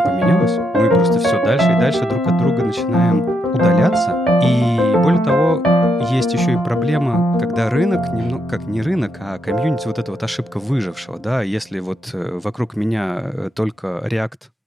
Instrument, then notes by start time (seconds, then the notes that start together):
grand piano
Already playing: F5
0.05 C#4
0.22 F3 C#5
0.40 A#3
0.58 F4
0.74 C#4 C5
0.90 F3 A#4
1.09 A#3
1.25 F4 C#5
1.43 C#4
1.59 F3 E5
1.77 A#3
1.94 G4
2.10 C4
2.26 F3
2.43 A#3
2.60 G4
2.77 C4
2.94 F3
3.10 A#3
3.27 G4
3.44 C4
3.59 F3 C5
3.77 A3
3.93 F4 F5
4.11 C4
4.27 F3 D5
4.44 A3
4.62 F4
4.78 C4 C5
4.94 F3 A4
5.13 A3
5.29 F4 C5
5.48 C4
5.65 F3 D5
5.82 A#3
6.00 F4
6.19 A#3
6.37 F3
6.56 F4
6.75 A#3
6.94 F4
7.13 F3
7.34 A#3
7.53 F4
7.74 A#3
7.93 F2 C3 F5
9.48 A4 C5 F5